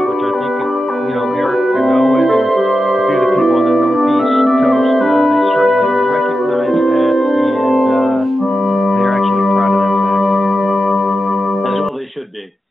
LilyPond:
<<
  \new Staff \with { instrumentName = "Flute" } { \time 6/8 \key g \major \tempo 4. = 71 b''8 g''8 b''8 g''8 b''8 g''8 | e''2.~ | e''4. e''4.~ | e''4. d''4.~ |
d''4. a''4 r8 | b''2.~ | b''2. | }
  \new Staff \with { instrumentName = "Oboe" } { \time 6/8 \key g \major d''8 b'8 d''8 b'8 d''8 b'8 | c''2. | d''4. e''8 d''8 c''8 | b'2. |
c''4. c''4 r8 | d''2.~ | d''2. | }
  \new Staff \with { instrumentName = "Clarinet" } { \time 6/8 \key g \major g'2~ g'8 r8 | c'8. e'16 a'8 g'4 fis'8 | e'4 d'8 c'4. | d'8. g'16 b'8 g'4 fis'8 |
e'4 d'8 c'4. | g2.~ | g2. | }
  \new Staff \with { instrumentName = "French horn" } { \time 6/8 \key g \major d'8 b8 d'8 b8. d'16 fis'8 | r4. g4. | b4. a8 b8 a8 | g4. b4. |
c'4. a8. r8. | g2.~ | g2. | }
  \new Staff \with { instrumentName = "Bassoon" } { \clef bass \time 6/8 \key g \major g,4. g,4. | g,2.~ | g,2. | g,2.~ |
g,2~ g,8 r8 | g,2.~ | g,2. | }
>>